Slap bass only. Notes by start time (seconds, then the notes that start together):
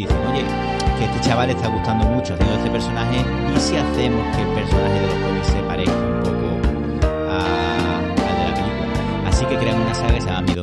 0.10 A#1
0.87 C2
1.25 F2
2.41 A#1
3.18 C2
3.56 D2
4.33 F#1
4.72 G1
5.48 A1
5.87 A#1
6.64 D2
7.02 D#2
7.79 F2
8.17 C2
8.95 G1
9.33 F1
10.09 G1
10.48 A1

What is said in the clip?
dicen, oye, que este chaval está gustando mucho haciendo este personaje y si hacemos que el personaje de los cómics se parezca un poco a- al de la película. Así que crean una saga que se llama Miedo